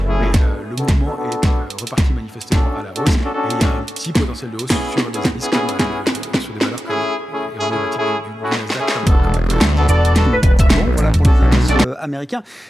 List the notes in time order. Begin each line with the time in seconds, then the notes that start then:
Already playing: F#1
0.06 A3 C#4 E4 G#4
0.23 snare
0.34 B3 D4 F#4 A4, kick, snare, closed hi-hat
0.78 B3 D4 F#4 A4, closed hi-hat
0.88 kick, snare, closed hi-hat
1.05 B3 D4 F#4 A4
1.16 B3 D4 F#4 A4
1.32 closed hi-hat
1.43 B3 D4 F#4 A4, kick, snare, closed hi-hat
1.70 closed hi-hat
1.78 closed hi-hat
1.87 closed hi-hat
1.98 kick, snare, closed hi-hat
2.41 closed hi-hat
2.52 C#4 D4 F#4 A4, kick, snare, closed hi-hat
2.96 C#4 D4 F#4 A4, closed hi-hat
3.07 kick, snare, closed hi-hat
3.09 snare
3.12 snare
3.15 snare
3.20 C#4 D4 F#4 A4, snare
3.34 C#4 D4 F#4 A4
3.50 closed hi-hat
3.61 C#4 D4 F#4 A4, kick, snare, closed hi-hat
3.88 closed hi-hat
3.96 closed hi-hat
4.05 closed hi-hat
4.15 kick, snare, closed hi-hat
4.59 closed hi-hat
4.70 B3 C#4 E4 G#4, kick, snare, closed hi-hat
4.98 snare
5.14 B3 C#4 E4 G#4, closed hi-hat
5.25 kick, snare, closed hi-hat
5.41 B3 C#4 E4 G#4
5.52 B3 C#4 E4 G#4, snare
5.69 closed hi-hat
5.79 B3 C#4 E4 G#4, kick, snare, closed hi-hat
6.07 snare, closed hi-hat
6.15 closed hi-hat
6.23 closed hi-hat
6.34 kick, snare
6.61 snare
6.78 closed hi-hat
6.88 A3 C#4 E4 G#4
7.32 A3 C#4 E4 G#4
7.59 A3 C#4 E4 G#4
7.70 A3 C#4 E4 G#4
7.97 A3 C#4 E4 G#4
8.41 A3 C#4 E4 F#4
8.52 snare
8.70 snare
8.79 A3 C#4 E4 G#4
8.88 snare
9.07 E1 B3 D4 F#4 A4, kick, closed hi-hat
9.34 closed hi-hat
9.50 B3 D4 F#4 A4, closed hi-hat
9.61 D2, snare, closed hi-hat
9.77 B3 D4 F#4 A4
9.88 E1 B3 D4 F#4 A4 D5, closed hi-hat, shaker
10.05 closed hi-hat
10.15 B3 D4 F#4 A4, snare, closed hi-hat
10.33 B4
10.43 E1 B4, kick, closed hi-hat
10.59 E5, kick, closed hi-hat
10.70 E5, snare, closed hi-hat
10.87 B1
10.98 A1, shaker
11.14 E1, closed hi-hat
11.24 C#4 D4 F#4 A4, kick, closed hi-hat
11.41 B1
11.52 snare, closed hi-hat
11.68 B1 C#4 D4 F#4 A4 D5, closed hi-hat
11.80 D5, snare, closed hi-hat